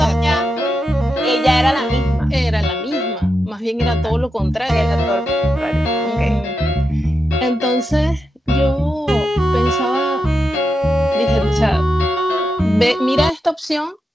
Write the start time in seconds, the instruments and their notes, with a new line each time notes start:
0.00 fingered electric bass D#2, tenor saxophone A#3
0.28 clean electric guitar F#4 C#5 F5
0.57 tenor saxophone C#4, clean electric guitar F#4 C#5 F5
0.82 tenor saxophone D#4
0.88 fingered electric bass C#2
0.93 tenor saxophone C#4
1.00 tenor saxophone A#3
1.09 tenor saxophone C#4
1.16 tenor saxophone D#4, clean electric guitar F#4 C#5 F5
1.47 fingered electric bass D#2
1.75 clean electric guitar F#4 C#5 F5
1.79 tenor saxophone A#3
1.89 fingered electric bass C#2, clean electric guitar F#4 C#5 F5
2.05 fingered electric bass C#2
2.20 fingered electric bass D2
2.34 fingered electric bass D#2
2.63 clean electric guitar F#4 C#5 F5
2.91 clean electric guitar F#4 C#5 F5
3.22 fingered electric bass F#2
3.80 fingered electric bass D#2, clean electric guitar F#4 C#5 F5
4.10 fingered electric bass D#2
4.39 fingered electric bass D2
4.69 fingered electric bass D#2, tenor saxophone A#3
4.98 clean electric guitar F#4 C#5 F5
5.26 tenor saxophone C#4, clean electric guitar F#4 C#5 F5, muted fingered electric bass stroke
5.43 fingered electric bass C#2
5.56 tenor saxophone D#4
5.73 fingered electric bass D#2
5.85 tenor saxophone A#3, clean electric guitar F#4 C#5 F5
6.17 fingered electric bass C#2
6.44 clean electric guitar F#4 C#5 F5
6.58 fingered electric bass D#2, clean electric guitar F#4 C#5 F5
6.76 fingered electric bass C#2
6.90 fingered electric bass D2
7.04 fingered electric bass D#2
7.31 clean electric guitar F#4 C#5 F5
7.60 clean electric guitar F#4 C#5 F5
7.91 fingered electric bass C#2
8.48 fingered electric bass C#2, clean electric guitar F#4 C#5 F5
8.78 fingered electric bass D#2
9.08 fingered electric bass D2, tenor saxophone G#4
9.36 fingered electric bass D#2, tenor saxophone F#4
9.66 clean electric guitar F#4 C#5 F5
9.82 tenor saxophone F#4
9.94 clean electric guitar F#4 C#5 F5
10.24 fingered electric bass C#2, tenor saxophone D#4
10.53 tenor saxophone C#4, clean electric guitar F#4 C#5 F5
10.84 fingered electric bass D#2
11.12 clean electric guitar F#4 C#5 F5
11.27 fingered electric bass C#2, clean electric guitar F#4 C#5 F5
11.42 fingered electric bass C#2, tenor saxophone G#4
11.57 fingered electric bass D2
11.64 tenor saxophone G#4
11.71 fingered electric bass D#2, tenor saxophone F#4
12.00 clean electric guitar F#4 C#5 F5
12.16 tenor saxophone F#4
12.29 clean electric guitar F#4 C#5 F5
12.59 fingered electric bass F#2, tenor saxophone D#4
12.90 tenor saxophone F#4
13.17 fingered electric bass D#2, clean electric guitar F#4 C#5 F5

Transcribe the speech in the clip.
allá, ella era la misma. Era la misma, más bien era todo lo contrario. Era todo lo contrario. Ok. Ujú. Entonces yo pensaba, dije, o sea, ve- mira esta opción